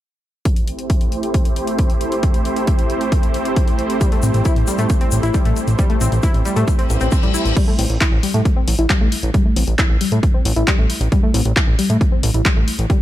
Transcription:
0.45 supersaw synth A3 C4 E4 G4 C5, kick, closed hi-hat
0.56 closed hi-hat
0.68 closed hi-hat
0.79 closed hi-hat
0.90 kick, closed hi-hat
1.01 closed hi-hat
1.12 closed hi-hat
1.23 closed hi-hat
1.34 kick, closed hi-hat
1.45 closed hi-hat
1.56 closed hi-hat
1.67 closed hi-hat
1.79 kick, closed hi-hat
1.90 closed hi-hat
2.01 closed hi-hat
2.12 closed hi-hat
2.23 kick, closed hi-hat
2.34 closed hi-hat
2.45 closed hi-hat
2.56 closed hi-hat
2.67 kick, closed hi-hat
2.79 closed hi-hat
2.90 closed hi-hat
3.01 closed hi-hat
3.12 kick, closed hi-hat
3.23 closed hi-hat
3.34 closed hi-hat
3.45 closed hi-hat
3.56 kick, closed hi-hat
3.68 closed hi-hat
3.79 closed hi-hat
3.90 closed hi-hat
4.01 synth pluck G3, kick, closed hi-hat, shaker
4.12 synth pluck A3, closed hi-hat
4.23 analog synth bass A1, synth pluck C4, closed hi-hat, shaker
4.34 analog synth bass A1, closed hi-hat, shaker
4.45 synth pluck E4, kick, closed hi-hat, shaker
4.56 analog synth bass A1, closed hi-hat
4.67 synth pluck G3, closed hi-hat, shaker
4.78 analog synth bass A2, synth pluck A3, closed hi-hat, shaker
4.90 kick, closed hi-hat, shaker
5.01 synth pluck C4, closed hi-hat
5.11 analog synth bass A1, closed hi-hat, shaker
5.23 analog synth bass A1, synth pluck E4, closed hi-hat, shaker
5.34 synth pluck G3, kick, closed hi-hat, shaker
5.45 analog synth bass A1, synth pluck A3, closed hi-hat
5.56 closed hi-hat, shaker
5.68 analog synth bass A1, closed hi-hat, shaker
5.79 synth pluck G3, kick, closed hi-hat, shaker
5.90 synth pluck A3, closed hi-hat
6.01 analog synth bass A1, synth pluck C4, closed hi-hat, shaker
6.12 analog synth bass A1, closed hi-hat, shaker
6.23 synth pluck E4, kick, closed hi-hat, shaker
6.34 analog synth bass A1, closed hi-hat
6.45 synth pluck G3, closed hi-hat, shaker
6.56 analog synth bass A2, synth pluck A3, closed hi-hat, shaker
6.68 kick, closed hi-hat, reverse cymbal, shaker
6.79 synth pluck C4, closed hi-hat
6.90 analog synth bass A1, closed hi-hat, shaker
7.01 analog synth bass A1, synth pluck C4, closed hi-hat, shaker
7.11 synth pluck C4, kick, closed hi-hat, shaker
7.23 analog synth bass A1, synth pluck G3, closed hi-hat
7.34 synth pluck E4, closed hi-hat, shaker
7.45 analog synth bass A1, closed hi-hat, shaker
7.56 synth pluck G3, kick, closed hi-hat, crash
7.68 synth pluck A3
7.79 analog synth bass A1, synth pluck C4, open hi-hat
7.90 analog synth bass A1, closed hi-hat
8.01 synth pluck E4, kick, clap, closed hi-hat
8.12 analog synth bass A1
8.23 synth pluck G3, open hi-hat
8.34 analog synth bass A2, synth pluck A3, closed hi-hat
8.45 kick, closed hi-hat
8.56 synth pluck C4
8.68 analog synth bass A1, open hi-hat
8.79 analog synth bass A1, synth pluck E4, closed hi-hat
8.90 synth pluck G3, kick, clap, closed hi-hat
9.01 analog synth bass A1, synth pluck A3
9.12 open hi-hat
9.23 analog synth bass A1, closed hi-hat
9.34 synth pluck G3, kick, closed hi-hat
9.45 synth pluck A3
9.56 analog synth bass A1, synth pluck C4, open hi-hat
9.67 analog synth bass A1, closed hi-hat
9.79 synth pluck E4, kick, clap, closed hi-hat
9.90 analog synth bass A1
10.01 synth pluck G3, open hi-hat
10.12 analog synth bass A2, synth pluck A3, closed hi-hat
10.23 kick, closed hi-hat
10.34 synth pluck C4
10.45 analog synth bass A1, open hi-hat
10.56 analog synth bass A1, synth pluck E4, closed hi-hat
10.68 synth pluck G3, kick, clap, closed hi-hat
10.79 analog synth bass A1, synth pluck A3
10.90 open hi-hat
11.01 analog synth bass A1, closed hi-hat
11.12 synth pluck G3, kick, closed hi-hat
11.23 synth pluck A3
11.34 analog synth bass A1, synth pluck C4, open hi-hat
11.45 analog synth bass A1, closed hi-hat
11.56 synth pluck E4, kick, clap, closed hi-hat
11.68 analog synth bass A1
11.79 synth pluck G3, open hi-hat
11.90 analog synth bass A2, synth pluck A3, closed hi-hat
12.01 kick, closed hi-hat
12.12 synth pluck C4
12.23 analog synth bass A1, open hi-hat
12.34 analog synth bass A1, synth pluck E4, closed hi-hat
12.45 synth pluck G3, kick, clap, closed hi-hat
12.57 analog synth bass A1, synth pluck A3
12.68 open hi-hat
12.79 analog synth bass A1, closed hi-hat
12.90 synth pluck G3, kick, closed hi-hat

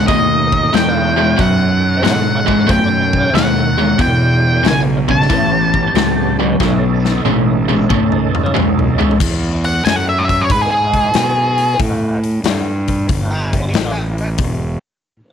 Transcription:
Already playing: tonewheel organ A3 C#4 D#4
0.07 fingered electric bass D#2, distorted electric guitar B2 A3, lead electric guitar D#5, kick, open hi-hat
0.52 kick
0.73 fingered electric bass E2, distorted electric guitar B2 G#3, lead electric guitar G5, snare, open hi-hat
1.17 distorted electric guitar B2 G#3
1.37 fingered electric bass F#2, distorted electric guitar B2 F#3, lead electric guitar F#5, kick, open hi-hat
1.42 tonewheel organ D#3 C#4 A4
2.02 fingered electric bass G#2, distorted electric guitar B2 G#3, lead electric guitar F#5, snare, open hi-hat
2.47 distorted electric guitar B2 G#3, kick
2.67 fingered electric bass F#2, distorted electric guitar B2 A3, lead electric guitar G5, kick, open hi-hat
3.13 kick
3.33 fingered electric bass D#2, distorted electric guitar B2 G#3, lead electric guitar F#5, snare, open hi-hat
3.78 distorted electric guitar B2 G#3
3.98 distorted electric guitar E2 B2, fingered electric bass E2, tonewheel organ F#3 G#3 D4, lead electric guitar G5, kick, open hi-hat
4.63 fingered electric bass B1, distorted electric guitar E2 C#3, snare, open hi-hat
4.68 lead electric guitar G#5
5.08 distorted electric guitar E2 C#3, lead electric guitar A5, kick
5.22 snare
5.29 fingered electric bass A1, distorted electric guitar A2 E3, tonewheel organ B3 C#4 G4, kick, open hi-hat
5.74 kick
5.94 fingered electric bass C#2, distorted electric guitar A2 F#3, snare, open hi-hat
6.39 distorted electric guitar A2 F#3
6.59 fingered electric bass B1, distorted electric guitar B2 F#3, tonewheel organ C#4 D#4 A4, kick, snare
7.05 snare
7.25 fingered electric bass A1, distorted electric guitar B2 G#3, high tom
7.69 distorted electric guitar B2 G#3, high tom
7.90 fingered electric bass C#2, distorted electric guitar B2 A3, kick, mid tom
8.12 mid tom
8.35 muted fingered electric bass stroke, mid tom
8.46 mid tom
8.55 fingered electric bass B1, distorted electric guitar B2 G#3, mid tom
8.79 floor tom
8.98 distorted electric guitar B2 G#3, muted fingered electric bass stroke, floor tom
9.11 floor tom
9.20 fingered electric bass E2, kick, crash
9.64 lead electric guitar F#5, open hi-hat
9.85 fingered electric bass F#2, lead electric guitar G#5, snare, open hi-hat
9.96 lead electric guitar F#5
10.09 lead electric guitar E5
10.19 lead electric guitar C#5
10.29 lead electric guitar E5, kick, open hi-hat
10.41 lead electric guitar C#5
10.50 fingered electric bass G#2, lead electric guitar B4, kick, open hi-hat
10.62 lead electric guitar G#4
10.71 lead electric guitar G#4
10.94 kick, open hi-hat
11.14 fingered electric bass B2, snare, open hi-hat
11.58 open hi-hat
11.79 fingered electric bass A2, kick, open hi-hat
12.24 open hi-hat
12.44 fingered electric bass G2, snare, open hi-hat
12.88 kick, open hi-hat
13.09 fingered electric bass G1, kick, open hi-hat
13.53 kick, open hi-hat
13.74 fingered electric bass A1, snare, open hi-hat
14.18 open hi-hat
14.38 fingered electric bass E1, kick, open hi-hat

